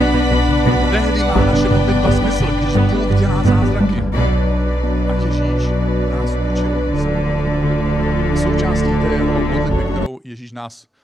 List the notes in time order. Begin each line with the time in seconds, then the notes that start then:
Already playing: B1 B3 D4 B4 D5 F#5 B5
0.13 B2 B3 B4
0.30 B1 B2 B3 B4
0.48 taiko mid
0.65 B1 B2 B3 B5, taiko
0.83 B2 B3 B4
1.18 F#5
1.34 G1 G2 G3 B3 B4 D5 G5, taiko
1.53 G2 B3 D4, taiko mid
1.70 G1 G2 B3, taiko mid
1.88 G2 B3
2.04 G1 G2 G3 B3, taiko
2.23 G2 B3 D4
2.40 taiko mid
2.74 G1 G2 G3 B3
2.92 G2 B3 G4
3.09 G1 G2 B3 G4
3.28 taiko mid
3.44 G1 G2 G3 B3, taiko low-mid
3.61 G2 B3 G4, taiko low-mid
3.80 taiko high
3.98 taiko low
4.14 B1 B2 F#3 B3 D4 B4 D5, taiko
4.32 B4
4.66 F#4
4.84 B3
5.01 B4
5.18 F#4
5.54 B3
5.71 F#4
5.90 D4
6.07 B4
6.24 B3
6.41 B4
6.59 B4
6.76 D4
6.93 D1 D2 D3 F3 F4 A4
7.12 D4
7.46 A3
7.63 D3
7.81 D4
7.98 A3
8.33 D3
8.50 A3
8.67 F3
8.85 D4
9.02 D3
9.20 D4
9.37 D4
9.55 F3
9.72 F#1 F#2 F#3 A3 F#4 C#5, taiko
9.90 F#4